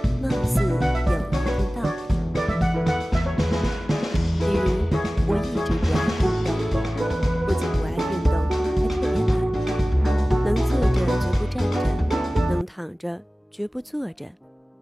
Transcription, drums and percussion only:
0.04 kick loud
0.04 closed hi-hat medium
0.30 cross-stick medium
0.30 closed hi-hat medium
0.30 high conga medium
0.30 low conga medium
0.43 closed hi-hat medium
0.55 kick medium
0.55 closed hi-hat medium
0.55 high conga medium
0.81 closed hi-hat medium
0.81 low conga medium
0.95 closed hi-hat medium
1.07 kick loud
1.07 closed hi-hat medium
1.07 high conga medium
1.20 high conga medium
1.32 cross-stick medium
1.32 closed hi-hat medium
1.32 low conga medium
1.46 cross-stick medium
1.46 closed hi-hat medium
1.46 high conga medium
1.58 kick medium
1.58 closed hi-hat medium
1.84 closed hi-hat medium
1.84 low conga medium
1.98 closed hi-hat medium
2.10 kick loud
2.10 closed hi-hat medium
2.35 cross-stick medium
2.35 closed hi-hat medium
2.35 high conga medium
2.35 low conga medium
2.49 closed hi-hat medium
2.61 kick medium
2.61 closed hi-hat medium
2.61 high conga medium
2.86 cross-stick medium
2.86 closed hi-hat medium
2.86 low conga medium
3.00 closed hi-hat medium
3.12 kick loud
3.12 snare medium
3.38 snare medium
3.38 low conga medium
3.51 snare medium
3.51 high conga medium
3.63 kick medium
3.63 snare medium
3.89 snare medium
3.89 low conga medium
4.03 snare medium
4.14 kick loud
4.14 crash loud
4.14 low conga medium
4.41 closed hi-hat medium
4.54 closed hi-hat medium
4.54 high conga medium
4.66 kick medium
4.66 cross-stick medium
4.66 closed hi-hat medium
4.92 closed hi-hat medium
4.92 high conga medium
4.92 low conga medium
5.04 cross-stick medium
5.04 closed hi-hat medium
5.04 high conga medium
5.17 kick loud
5.17 closed hi-hat medium
5.44 closed hi-hat medium
5.56 closed hi-hat medium
5.56 high conga medium
5.69 kick medium
5.69 snare medium
5.82 snare medium
5.94 snare medium
5.94 low conga medium
6.08 snare medium
6.08 high conga medium
6.20 kick loud
6.20 crash loud
6.46 cross-stick medium
6.46 closed hi-hat loud
6.59 closed hi-hat medium
6.71 kick medium
6.71 closed hi-hat medium
6.85 cross-stick medium
6.97 closed hi-hat medium
7.10 closed hi-hat medium
7.23 kick loud
7.23 cross-stick medium
7.23 closed hi-hat medium
7.48 closed hi-hat medium
7.62 cross-stick medium
7.62 closed hi-hat medium
7.74 kick medium
7.74 closed hi-hat medium
7.99 cross-stick medium
7.99 closed hi-hat medium
8.12 closed hi-hat medium
8.25 kick loud
8.25 closed hi-hat medium
8.51 cross-stick medium
8.51 closed hi-hat medium
8.64 closed hi-hat medium
8.76 kick medium
8.76 closed hi-hat medium
8.90 cross-stick medium
9.03 closed hi-hat medium
9.16 closed hi-hat medium
9.28 kick loud
9.28 cross-stick medium
9.28 closed hi-hat medium
9.54 closed hi-hat medium
9.67 cross-stick loud
9.67 closed hi-hat medium
9.79 kick medium
9.79 closed hi-hat medium
10.05 closed hi-hat medium
10.18 closed hi-hat medium
10.30 kick loud
10.30 closed hi-hat medium
10.56 cross-stick medium
10.56 closed hi-hat medium
10.70 closed hi-hat medium
10.82 kick medium
10.82 closed hi-hat medium
10.96 cross-stick medium
11.08 closed hi-hat medium
11.21 closed hi-hat medium
11.33 kick loud
11.33 cross-stick medium
11.33 closed hi-hat medium
11.59 closed hi-hat medium
11.72 cross-stick medium
11.72 closed hi-hat medium
11.85 kick medium
11.85 closed hi-hat medium
12.10 cross-stick medium
12.10 closed hi-hat medium
12.24 closed hi-hat medium
12.36 kick loud
12.36 closed hi-hat medium

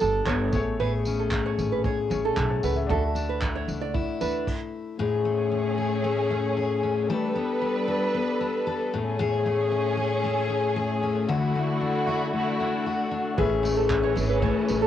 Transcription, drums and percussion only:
0.00 tambourine medium
0.26 kick loud
0.26 clap loud
0.53 kick loud
0.53 tambourine medium
1.05 tambourine medium
1.31 kick loud
1.31 clap loud
1.59 tambourine medium
1.84 kick loud
2.11 tambourine medium
2.37 kick loud
2.37 clap loud
2.63 tambourine medium
2.90 kick loud
3.16 tambourine medium
3.42 kick loud
3.42 clap loud
3.69 tambourine soft
3.95 kick loud
4.21 tambourine medium
4.47 kick loud
4.47 crash medium
13.38 kick loud
13.65 tambourine medium
13.90 kick loud
13.90 clap loud
14.17 tambourine medium
14.42 kick loud
14.68 tambourine medium

